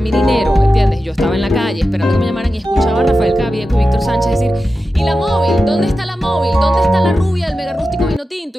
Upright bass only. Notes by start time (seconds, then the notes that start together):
Already playing: C2
0.23 A#1
0.34 G#1
0.44 D#1
0.55 G#1
0.86 C2
1.18 D#2
1.29 C2
1.40 A#1
1.50 G#2
1.81 G2
2.13 F2
2.33 muted upright bass stroke
2.44 D#2
2.64 muted upright bass stroke
2.76 D2
3.07 C2
3.17 A1
3.28 F1
3.38 A#1
3.70 B1
4.01 A#1
4.32 G#1
4.64 A#1
4.75 G#1
4.85 F1
4.95 D#2
5.27 F2
5.58 G#2
5.89 A#2
6.21 F2
6.52 C#2
6.84 F#2
7.16 F2
7.47 D#2
7.79 C#2
7.89 A#1
8.00 G#1
8.10 B1